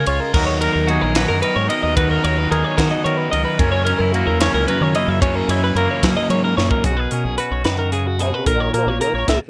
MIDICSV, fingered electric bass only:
0, 0, Header, 1, 2, 480
1, 0, Start_track
1, 0, Key_signature, 5, "major"
1, 0, Tempo, 541516
1, 314, Time_signature, 6, 3, 24, 8
1, 8356, End_track
2, 0, Start_track
2, 0, Title_t, "Fingered electric bass"
2, 0, Program_c, 0, 33
2, 63, Note_on_c, 0, 37, 91
2, 164, Note_off_c, 0, 37, 0
2, 299, Note_on_c, 0, 39, 99
2, 594, Note_off_c, 0, 39, 0
2, 667, Note_on_c, 0, 39, 91
2, 862, Note_off_c, 0, 39, 0
2, 907, Note_on_c, 0, 34, 89
2, 1102, Note_off_c, 0, 34, 0
2, 1147, Note_on_c, 0, 42, 94
2, 1245, Note_off_c, 0, 42, 0
2, 1383, Note_on_c, 0, 44, 95
2, 1483, Note_off_c, 0, 44, 0
2, 1623, Note_on_c, 0, 39, 83
2, 1916, Note_off_c, 0, 39, 0
2, 1987, Note_on_c, 0, 39, 84
2, 2182, Note_off_c, 0, 39, 0
2, 2228, Note_on_c, 0, 39, 100
2, 2326, Note_off_c, 0, 39, 0
2, 2463, Note_on_c, 0, 51, 111
2, 2562, Note_off_c, 0, 51, 0
2, 2706, Note_on_c, 0, 51, 84
2, 2901, Note_off_c, 0, 51, 0
2, 2948, Note_on_c, 0, 37, 88
2, 3046, Note_off_c, 0, 37, 0
2, 3185, Note_on_c, 0, 42, 105
2, 3476, Note_off_c, 0, 42, 0
2, 3542, Note_on_c, 0, 42, 104
2, 3738, Note_off_c, 0, 42, 0
2, 3784, Note_on_c, 0, 40, 90
2, 3979, Note_off_c, 0, 40, 0
2, 4025, Note_on_c, 0, 37, 91
2, 4123, Note_off_c, 0, 37, 0
2, 4264, Note_on_c, 0, 51, 89
2, 4363, Note_off_c, 0, 51, 0
2, 4499, Note_on_c, 0, 42, 84
2, 4793, Note_off_c, 0, 42, 0
2, 4861, Note_on_c, 0, 42, 86
2, 5057, Note_off_c, 0, 42, 0
2, 5099, Note_on_c, 0, 42, 97
2, 5200, Note_off_c, 0, 42, 0
2, 5345, Note_on_c, 0, 54, 112
2, 5444, Note_off_c, 0, 54, 0
2, 5581, Note_on_c, 0, 54, 84
2, 5777, Note_off_c, 0, 54, 0
2, 5828, Note_on_c, 0, 42, 84
2, 5925, Note_off_c, 0, 42, 0
2, 6064, Note_on_c, 0, 35, 94
2, 6259, Note_off_c, 0, 35, 0
2, 6308, Note_on_c, 0, 47, 75
2, 6421, Note_on_c, 0, 35, 82
2, 6434, Note_off_c, 0, 47, 0
2, 6521, Note_off_c, 0, 35, 0
2, 6658, Note_on_c, 0, 35, 76
2, 6760, Note_off_c, 0, 35, 0
2, 6778, Note_on_c, 0, 42, 86
2, 7362, Note_off_c, 0, 42, 0
2, 7501, Note_on_c, 0, 34, 90
2, 7698, Note_off_c, 0, 34, 0
2, 7745, Note_on_c, 0, 46, 73
2, 7858, Note_on_c, 0, 34, 89
2, 7872, Note_off_c, 0, 46, 0
2, 7960, Note_off_c, 0, 34, 0
2, 8098, Note_on_c, 0, 34, 80
2, 8200, Note_off_c, 0, 34, 0
2, 8225, Note_on_c, 0, 37, 86
2, 8356, Note_off_c, 0, 37, 0
2, 8356, End_track
0, 0, End_of_file